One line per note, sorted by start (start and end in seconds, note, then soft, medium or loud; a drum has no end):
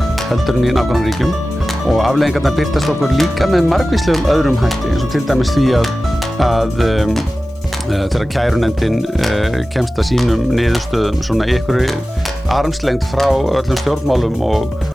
0.00 0.18 A1 loud
0.00 0.19 A2 medium
0.00 0.91 C#3 medium
0.00 0.91 E3 medium
0.00 0.97 E3 medium
0.00 0.97 A3 medium
0.00 3.92 A3 medium
0.00 0.96 C#4 medium
0.00 0.19 E4 medium
0.00 0.90 E4 medium
0.00 0.18 E5 medium
0.00 0.18 E6 medium
0.00 kick loud
0.00 open hi-hat medium
0.10 kick medium
0.10 closed hi-hat soft
0.19 0.56 A2 medium
0.19 0.37 C#5 medium
0.19 0.37 C#6 medium
0.19 clap loud
0.19 closed hi-hat medium
0.28 closed hi-hat medium
0.38 0.74 A1 loud
0.38 0.95 C#3 medium
0.38 0.74 D5 medium
0.38 0.73 D6 medium
0.38 kick loud
0.47 closed hi-hat medium
0.56 0.94 A2 medium
0.56 closed hi-hat medium
0.66 closed hi-hat medium
0.76 0.94 A1 loud
0.76 0.94 E4 medium
0.76 0.94 E5 medium
0.76 0.93 E6 medium
0.76 kick loud
0.76 closed hi-hat medium
0.94 1.15 D2 loud
0.94 1.31 D3 medium
0.94 3.93 D3 medium
0.94 3.93 F3 medium
0.94 6.94 E4 medium
0.94 1.21 A5 medium
0.94 1.21 A6 medium
0.94 kick loud
0.94 closed hi-hat medium
1.04 closed hi-hat medium
1.13 1.22 F2 loud
1.13 2.08 F3 medium
1.13 clap medium
1.13 closed hi-hat medium
1.23 1.43 D2 loud
1.23 1.32 C#5 medium
1.23 1.31 C#6 medium
1.23 kick medium
1.23 closed hi-hat medium
1.32 1.69 D3 medium
1.32 1.59 D5 medium
1.32 1.59 D6 medium
1.32 closed hi-hat medium
1.42 1.52 C#2 loud
1.51 1.60 D2 loud
1.51 2.45 A3 medium
1.51 closed hi-hat medium
1.60 1.88 D2 loud
1.60 1.79 C#5 medium
1.60 1.78 C#6 medium
1.60 kick medium
1.60 closed hi-hat soft
1.70 2.07 D3 medium
1.70 clap loud
1.70 closed hi-hat medium
1.79 1.97 D5 medium
1.79 1.97 D6 medium
1.79 closed hi-hat medium
1.89 2.07 D2 loud
1.89 2.83 D4 medium
1.89 kick loud
1.98 2.43 C#5 medium
1.98 2.42 C#6 medium
1.98 closed hi-hat medium
2.07 2.44 D3 medium
2.07 closed hi-hat medium
2.17 closed hi-hat medium
2.26 2.45 D2 loud
2.26 3.21 E4 loud
2.26 closed hi-hat medium
2.45 2.63 D2 loud
2.45 2.82 D3 medium
2.45 2.63 D5 medium
2.45 2.63 D6 loud
2.45 kick loud
2.45 closed hi-hat medium
2.55 closed hi-hat medium
2.64 2.73 D2 loud
2.64 3.59 F3 medium
2.64 2.82 C#5 medium
2.64 2.82 C#6 medium
2.64 closed hi-hat medium
2.73 2.92 D3 loud
2.73 kick medium
2.73 closed hi-hat medium
2.83 3.19 D3 medium
2.83 3.01 D5 medium
2.83 3.01 D6 medium
2.83 clap loud
2.83 closed hi-hat medium
3.01 3.96 A3 medium
3.01 3.20 E5 medium
3.01 3.20 E6 medium
3.01 open hi-hat medium
3.11 3.32 D2 loud
3.11 kick loud
3.11 closed hi-hat soft
3.21 3.57 D3 medium
3.21 3.39 D5 medium
3.21 3.38 D6 loud
3.21 clap loud
3.21 closed hi-hat medium
3.30 3.39 F2 loud
3.30 closed hi-hat medium
3.40 3.76 D2 loud
3.40 3.96 D4 medium
3.40 3.75 E5 medium
3.40 3.75 E6 medium
3.40 kick loud
3.49 closed hi-hat medium
3.58 3.96 D3 medium
3.58 closed hi-hat medium
3.68 closed hi-hat medium
3.77 3.95 D2 loud
3.77 3.96 E4 medium
3.77 3.96 F5 medium
3.77 3.95 F6 medium
3.77 kick loud
3.77 closed hi-hat medium
3.96 4.23 A1 loud
3.96 4.33 A2 medium
3.96 6.95 C#3 medium
3.96 6.95 E3 medium
3.96 6.95 A3 medium
3.96 4.23 A5 medium
3.96 4.24 A6 medium
3.96 kick loud
3.96 closed hi-hat medium
4.06 closed hi-hat medium
4.15 5.09 E3 medium
4.15 clap medium
4.15 closed hi-hat medium
4.24 4.54 A1 loud
4.24 4.34 C#5 medium
4.24 4.33 C#6 medium
4.24 kick medium
4.24 closed hi-hat medium
4.34 4.71 A2 medium
4.34 4.61 D5 medium
4.34 4.60 D6 medium
4.34 closed hi-hat medium
4.53 4.62 E2 loud
4.53 5.47 A3 medium
4.53 closed hi-hat medium
4.62 4.89 A1 loud
4.62 4.80 C#5 medium
4.62 4.80 C#6 medium
4.62 kick loud
4.62 closed hi-hat soft
4.72 5.08 A2 medium
4.72 clap loud
4.72 closed hi-hat medium
4.81 4.99 D5 medium
4.81 4.99 D6 medium
4.81 closed hi-hat medium
4.90 5.09 A1 loud
4.90 5.85 C#4 medium
4.90 kick loud
5.00 5.45 C#5 medium
5.00 5.44 C#6 medium
5.00 closed hi-hat medium
5.09 5.46 A2 medium
5.09 closed hi-hat medium
5.19 closed hi-hat medium
5.28 5.46 A1 loud
5.28 6.23 E4 medium
5.28 closed hi-hat medium
5.47 5.65 A1 loud
5.47 5.84 A2 medium
5.47 5.65 D5 medium
5.47 5.65 D6 loud
5.47 kick loud
5.47 closed hi-hat medium
5.57 closed hi-hat medium
5.66 5.75 A2 loud
5.66 6.60 E3 medium
5.66 5.84 C#5 medium
5.66 5.84 C#6 medium
5.66 closed hi-hat medium
5.75 6.03 A2 loud
5.75 kick medium
5.75 closed hi-hat medium
5.85 6.22 A2 medium
5.85 6.03 D5 medium
5.85 6.03 D6 medium
5.85 clap medium
5.85 closed hi-hat medium
6.04 6.22 A1 loud
6.04 6.98 A3 medium
6.04 6.22 E5 medium
6.04 6.22 E6 medium
6.04 kick loud
6.04 open hi-hat medium
6.13 kick loud
6.13 closed hi-hat soft
6.23 6.59 A2 medium
6.23 6.41 C#5 medium
6.23 6.40 C#6 medium
6.23 clap loud
6.23 closed hi-hat medium
6.32 closed hi-hat medium
6.41 6.78 A1 loud
6.41 6.98 C#3 medium
6.41 6.77 D5 medium
6.41 6.77 D6 medium
6.41 kick loud
6.51 closed hi-hat medium
6.60 6.98 A2 medium
6.60 closed hi-hat medium
6.70 closed hi-hat medium
6.79 6.97 A1 loud
6.79 6.98 E4 medium
6.79 6.97 E5 medium
6.79 6.97 E6 medium
6.79 kick loud
6.79 closed hi-hat medium
6.98 7.19 D2 loud
6.98 7.25 A5 medium
6.98 7.25 A6 medium
6.98 kick loud
6.98 closed hi-hat medium
7.08 closed hi-hat medium
7.16 7.26 F2 loud
7.16 clap medium
7.16 closed hi-hat medium
7.26 7.47 D2 loud
7.26 7.36 C#5 medium
7.26 7.35 C#6 medium
7.26 kick medium
7.26 closed hi-hat medium
7.36 7.63 D5 medium
7.36 7.63 D6 medium
7.36 closed hi-hat soft
7.42 7.56 C#2 loud
7.42 closed hi-hat soft
7.49 closed hi-hat medium
7.55 7.64 D2 loud
7.55 closed hi-hat medium
7.61 8.09 D2 loud
7.61 7.82 C#6 medium
7.61 kick medium
7.61 closed hi-hat medium
7.65 7.82 C#5 medium
7.65 closed hi-hat medium
7.73 clap loud
7.73 closed hi-hat medium
7.83 8.01 D5 medium
7.83 8.01 D6 medium
7.83 closed hi-hat medium
7.92 closed hi-hat medium
8.02 8.47 C#5 medium
8.02 8.46 C#6 medium
8.02 closed hi-hat medium
8.11 8.30 D3 loud
8.11 kick medium
8.11 closed hi-hat medium
8.30 8.48 D2 loud
8.30 closed hi-hat medium
8.49 8.67 D2 loud
8.49 8.67 D5 medium
8.49 8.67 D6 loud
8.49 kick loud
8.49 closed hi-hat medium
8.59 closed hi-hat medium
8.67 8.77 D2 loud
8.67 8.86 C#5 medium
8.67 8.86 C#6 medium
8.67 closed hi-hat medium
8.77 8.96 D3 loud
8.77 kick medium
8.77 closed hi-hat medium
8.86 9.05 D5 medium
8.86 9.04 D6 medium
8.86 closed hi-hat soft
8.93 closed hi-hat soft
8.99 closed hi-hat medium
9.06 9.24 E5 medium
9.06 9.23 E6 medium
9.06 closed hi-hat medium
9.12 9.35 D2 loud
9.12 kick loud
9.12 closed hi-hat medium
9.18 closed hi-hat medium
9.24 9.43 D5 medium
9.24 9.42 D6 medium
9.24 clap loud
9.24 closed hi-hat medium
9.34 9.43 F2 loud
9.34 closed hi-hat medium
9.43 9.98 D2 loud
9.43 9.79 E5 medium
9.43 9.79 E6 medium
9.43 kick loud
9.43 closed hi-hat medium
9.53 closed hi-hat medium
9.62 closed hi-hat medium
9.81 9.99 F5 medium
9.81 9.99 F6 medium
9.81 closed hi-hat medium
10.00 10.27 A1 loud
10.00 10.27 A5 medium
10.00 10.27 A6 medium
10.00 kick loud
10.00 closed hi-hat medium
10.10 closed hi-hat medium
10.18 clap medium
10.18 closed hi-hat medium
10.28 10.58 A1 loud
10.28 10.37 C#5 medium
10.28 10.37 C#6 medium
10.28 kick medium
10.28 closed hi-hat medium
10.37 10.65 D5 medium
10.37 10.64 D6 medium
10.37 closed hi-hat soft
10.44 closed hi-hat soft
10.50 closed hi-hat medium
10.56 10.65 E2 loud
10.56 closed hi-hat medium
10.63 11.11 A1 loud
10.63 10.84 C#5 medium
10.63 10.84 C#6 medium
10.63 kick medium
10.63 closed hi-hat medium
10.69 closed hi-hat medium
10.75 clap loud
10.75 closed hi-hat medium
10.84 11.03 D5 medium
10.84 11.03 D6 medium
10.84 closed hi-hat medium
10.94 closed hi-hat medium
11.04 11.48 C#5 medium
11.04 11.48 C#6 medium
11.04 closed hi-hat medium
11.13 11.31 A1 loud
11.13 kick medium
11.13 closed hi-hat medium
11.32 11.50 A1 loud
11.32 closed hi-hat medium
11.51 11.69 A1 loud
11.51 11.69 D5 medium
11.51 11.69 D6 loud
11.51 kick loud
11.51 closed hi-hat medium
11.61 closed hi-hat medium
11.69 11.79 A2 loud
11.69 11.88 C#5 medium
11.69 11.88 C#6 medium
11.69 closed hi-hat medium
11.79 12.15 A2 loud
11.79 kick medium
11.79 closed hi-hat medium
11.88 12.07 D5 medium
11.88 12.06 D6 medium
11.88 clap medium
11.88 closed hi-hat soft
11.93 closed hi-hat soft
11.98 closed hi-hat medium
12.03 closed hi-hat medium
12.07 12.26 E5 medium
12.07 12.25 E6 medium
12.07 open hi-hat medium
12.17 12.44 A1 loud
12.17 kick medium
12.17 closed hi-hat soft
12.26 12.45 C#5 medium
12.26 12.44 C#6 medium
12.26 clap loud
12.26 closed hi-hat medium
12.35 closed hi-hat medium
12.45 13.00 A1 loud
12.45 12.81 D5 medium
12.45 12.81 D6 medium
12.45 kick loud
12.45 closed hi-hat medium
12.55 closed hi-hat medium
12.64 closed hi-hat medium
12.70 closed hi-hat medium
12.77 closed hi-hat soft
12.83 13.01 E5 medium
12.83 13.01 E6 medium
12.83 closed hi-hat medium
13.02 13.22 D2 loud
13.02 13.28 A5 medium
13.02 13.29 A6 medium
13.02 kick loud
13.02 closed hi-hat medium
13.12 closed hi-hat medium
13.20 13.30 F2 loud
13.20 clap medium
13.20 closed hi-hat medium
13.30 13.51 D2 loud
13.30 13.39 C#5 medium
13.30 13.39 C#6 medium
13.30 kick medium
13.30 closed hi-hat medium
13.40 13.67 D5 medium
13.40 13.66 D6 medium
13.40 closed hi-hat soft
13.46 13.60 C#2 loud
13.46 closed hi-hat soft
13.52 closed hi-hat medium
13.58 13.67 D2 loud
13.58 closed hi-hat medium
13.65 14.13 D2 loud
13.65 13.86 C#6 medium
13.65 kick medium
13.65 closed hi-hat medium
13.69 13.86 C#5 medium
13.69 closed hi-hat medium
13.77 clap loud
13.77 closed hi-hat medium
13.86 14.05 D5 medium
13.86 14.04 D6 medium
13.86 closed hi-hat medium
13.96 closed hi-hat medium
14.06 14.50 C#5 medium
14.06 14.50 C#6 medium
14.06 closed hi-hat medium
14.15 14.33 D3 loud
14.15 kick medium
14.15 closed hi-hat medium
14.34 14.52 D2 loud
14.34 closed hi-hat medium
14.53 14.71 D2 loud
14.53 14.71 D5 medium
14.53 14.70 D6 loud
14.53 kick loud
14.53 closed hi-hat medium
14.63 closed hi-hat medium
14.71 14.81 D2 loud
14.71 14.90 C#5 medium
14.71 14.89 C#6 medium
14.71 closed hi-hat medium
14.81 14.92 D3 loud
14.81 kick medium
14.81 closed hi-hat medium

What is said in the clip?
heldur en í nákvæmum ríkjum og afleðingarnar byrtast okkur líka með margvíslegum öðrum hætti eins og til dæmis því að, að um, uh, þegar kærunendin uh, kemst að sínum niðurstöðum svona einhverju armslengt frá öllum stjórnmálum og,